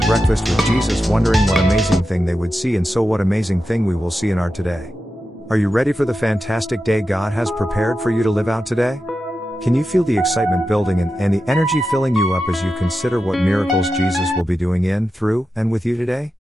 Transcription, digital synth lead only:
0.02 0.25 A5 loud
0.59 0.82 B5 medium
1.34 1.45 A5 medium
1.48 2.01 E5 medium
10.17 10.26 F#5 medium
10.30 10.36 F#5 medium
10.39 10.63 F#5 medium
11.50 11.70 B5 medium
11.72 11.95 B5 medium
12.16 12.51 C#6 medium
13.70 13.78 F#5 medium
13.83 13.89 F#5 medium
13.92 14.14 F#5 medium
14.15 14.38 A5 medium

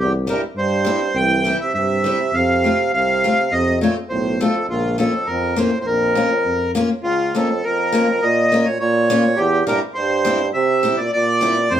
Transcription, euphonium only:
0.01 0.14 E2 medium
0.30 0.43 G2 medium
0.57 1.11 G2 loud
1.17 1.57 E3 medium
1.61 1.74 C3 medium
1.76 2.30 C3 medium
2.35 2.90 C3 medium
2.94 3.48 C3 medium
3.53 3.80 C3 medium
3.81 3.94 A#2 medium
4.10 4.38 A2 medium
4.41 4.67 F2 medium
4.70 4.97 C#2 medium
5.00 5.26 F2 medium
5.28 5.55 F2 medium
5.57 5.77 A2 medium
5.79 5.85 A2 medium
5.86 6.71 F2 medium
7.03 7.32 C#2 medium
7.35 7.62 F2 medium
7.65 8.19 F2 medium
8.23 8.63 A#2 loud
8.67 8.80 A#2 medium
8.81 9.34 A#2 loud
9.38 9.65 E2 loud
9.67 9.79 G2 medium
9.96 10.50 G2 medium
10.54 10.95 C3 medium
10.98 11.11 A#2 medium
11.13 11.68 A#2 medium
11.72 11.80 A2 medium

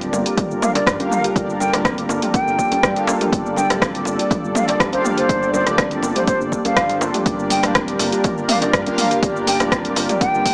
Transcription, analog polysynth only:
0.00 0.84 A#3 medium
0.00 0.84 D4 medium
0.00 0.84 F4 medium
0.00 0.84 G4 medium
0.00 0.84 D5 medium
0.87 0.97 A#3 medium
0.87 0.97 D4 medium
0.87 0.97 F4 medium
0.87 0.97 G4 medium
0.87 0.96 D5 medium
1.00 1.33 A#3 medium
1.00 1.33 D4 medium
1.00 1.33 F4 medium
1.00 1.33 G4 medium
1.00 1.33 F5 loud
1.36 1.70 A#3 medium
1.36 1.70 D4 medium
1.36 1.70 F4 medium
1.36 1.70 G4 medium
1.36 1.70 D5 medium
1.73 2.81 A#3 medium
1.73 2.81 D4 medium
1.73 2.81 F4 medium
1.73 2.81 G4 medium
1.73 2.81 D5 medium
2.83 2.93 A#3 medium
2.83 2.93 D4 medium
2.83 2.93 F4 medium
2.83 2.93 G4 medium
2.83 2.93 D5 medium
2.96 3.30 A#3 loud
2.96 3.30 D4 medium
2.96 3.30 F4 medium
2.96 3.30 G4 medium
2.96 3.30 F5 loud
3.32 3.67 A#3 medium
3.32 3.67 D4 medium
3.32 3.67 F4 medium
3.32 3.67 G4 medium
3.32 3.67 D5 medium
3.70 4.78 A#3 medium
3.70 4.78 D4 medium
3.70 4.78 F4 medium
3.70 4.78 G4 medium
3.70 4.78 D5 medium
4.80 4.90 A#3 medium
4.80 4.90 D4 medium
4.80 4.90 F4 medium
4.80 4.90 G4 medium
4.80 4.90 D5 medium
4.93 5.26 A#3 loud
4.93 5.26 D4 medium
4.93 5.26 F4 medium
4.93 5.26 G4 medium
4.93 5.26 F5 loud
5.29 5.64 A#3 medium
5.29 5.64 D4 medium
5.29 5.64 F4 medium
5.29 5.64 G4 medium
5.29 5.64 D5 medium
5.67 6.63 A#3 medium
5.67 6.63 D4 medium
5.67 6.63 F4 medium
5.67 6.63 G4 medium
5.67 6.63 D5 loud
6.65 7.23 A#3 medium
6.65 7.23 D4 medium
6.65 7.23 F4 medium
6.65 7.23 G4 medium
6.65 7.23 C5 medium
7.26 7.60 A#3 medium
7.26 7.60 D4 medium
7.26 7.60 F4 medium
7.26 7.60 G4 medium
7.26 7.60 D5 medium
7.63 8.71 A#3 medium
7.63 8.71 D4 medium
7.63 8.71 F4 medium
7.63 8.71 G4 medium
7.63 8.71 D5 loud
8.73 8.83 A#3 medium
8.73 8.83 D4 medium
8.73 8.83 F4 medium
8.73 8.83 G4 medium
8.73 8.83 D5 medium
8.86 9.20 A#3 loud
8.86 9.20 D4 medium
8.86 9.20 F4 medium
8.86 9.20 G4 medium
8.86 9.20 F5 loud
9.23 9.57 A#3 medium
9.23 9.57 D4 medium
9.23 9.57 F4 medium
9.23 9.57 G4 medium
9.23 9.57 D5 medium
9.60 10.54 A#3 medium
9.60 10.54 D4 medium
9.60 10.54 F4 medium
9.60 10.54 G4 medium
9.60 10.54 D5 loud

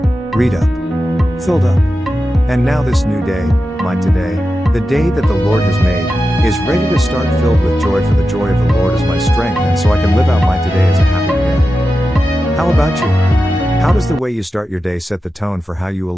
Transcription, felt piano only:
0.04 0.28 B3 medium
0.33 0.57 B3 medium
0.62 0.86 D#4 medium
0.91 1.14 B3 medium
1.19 1.43 B3 medium
1.48 1.72 B3 medium
1.77 2.01 D#4 medium
2.06 2.30 C#4 medium
2.35 2.59 B3 medium
2.64 2.88 B3 medium
2.93 3.17 C#4 medium
3.22 3.45 A#3 medium
3.51 3.74 A#3 medium
3.80 4.03 A#3 medium
4.08 4.32 D#4 medium
4.37 4.61 C#4 medium
4.66 4.90 A#3 medium
4.95 5.18 A#3 medium
5.23 5.47 D#4 medium
5.52 5.76 B3 medium
5.81 6.05 B3 medium
6.10 6.34 B3 medium
6.39 6.63 D#4 medium
6.68 6.91 C#4 medium
6.96 7.20 B3 medium
7.25 7.49 B3 medium
7.54 7.78 D#4 medium
7.83 8.07 B3 medium
8.11 8.35 B3 medium
8.40 8.64 B3 medium
8.69 8.93 D#4 medium
8.98 9.22 C#4 medium
9.27 9.51 B3 medium
9.56 9.80 B3 medium
9.85 10.09 D#4 medium
10.14 10.38 B3 medium
10.43 10.66 B3 medium
10.71 10.95 B3 medium
11.00 11.24 D#4 medium
11.29 11.53 C#4 medium
11.58 11.82 B3 medium
11.87 12.11 B3 medium
12.16 12.40 C#4 medium
12.44 12.68 A#3 medium
12.74 12.97 A#3 medium
13.02 13.26 A#3 medium
13.31 13.55 D#4 medium
13.60 13.84 C#4 medium
13.88 14.12 A#3 medium

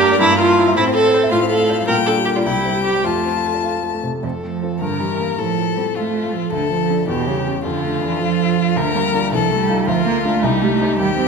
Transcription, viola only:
0.00 0.19 G4 loud
0.20 0.38 E4 loud
0.39 0.75 F4 loud
0.76 0.84 E4 loud
0.94 1.31 A4 loud
1.31 1.39 F4 medium
1.50 1.87 A4 medium
1.87 1.95 A#4 loud
2.06 2.14 A4 medium
2.25 2.29 G4 medium
2.35 2.39 F4 medium
2.44 2.83 E4 medium
2.84 3.05 G4 medium
3.04 3.64 F4 medium
4.23 4.82 A4 soft
4.81 5.40 A#4 soft
5.38 7.09 A4 soft
7.08 7.64 G4 soft
7.64 8.78 A4 medium
8.76 9.34 A#4 medium
9.32 9.87 A4 medium
9.87 10.45 A#4 medium
10.44 11.27 G4 medium

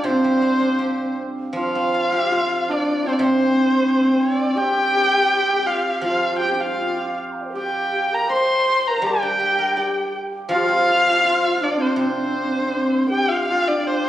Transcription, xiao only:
0.07 1.19 C4 medium
1.57 2.21 F4 medium
2.25 2.33 G4 medium
2.32 2.71 F4 medium
2.70 3.08 D4 medium
3.07 3.18 C4 medium
3.18 4.57 C4 medium
4.55 5.58 G4 medium
5.58 5.67 G4 medium
5.66 6.03 F4 medium
6.03 6.41 F4 medium
6.39 6.51 G4 medium
6.52 6.54 C4 soft
6.52 6.60 D4 soft
6.58 7.16 F4 medium
7.30 7.35 A#5 soft
7.30 7.32 C6 soft
7.36 7.40 F5 soft
7.36 7.38 G5 soft
7.41 7.44 D5 soft
7.45 7.49 C5 soft
7.50 8.05 G4 medium
7.50 7.52 A#4 soft
8.28 8.81 C5 medium
8.84 9.01 A#4 medium
9.01 9.12 G4 medium
9.11 9.19 A#4 medium
9.18 9.76 G4 medium
9.77 10.11 G4 medium
10.49 10.58 F4 medium
10.56 10.66 G4 medium
10.65 10.74 F4 medium
10.73 10.80 G4 medium
10.79 10.87 F4 medium
10.86 10.96 G4 medium
10.94 11.23 F4 medium
11.24 11.63 F4 medium
11.61 11.79 D4 medium
11.78 11.97 C4 medium
11.98 12.07 C4 medium
12.05 12.14 D4 medium
12.13 12.22 C4 medium
12.21 12.29 D4 medium
12.28 12.38 C4 soft
12.37 12.46 D4 soft
12.44 12.55 C4 soft
12.53 12.63 D4 soft
12.61 12.69 C4 soft
12.68 12.78 D4 medium
12.76 13.06 C4 medium
13.07 13.31 G4 medium
13.07 13.12 A#4 medium
13.29 13.48 F4 medium
13.49 13.70 F4 medium
13.69 14.08 D4 medium

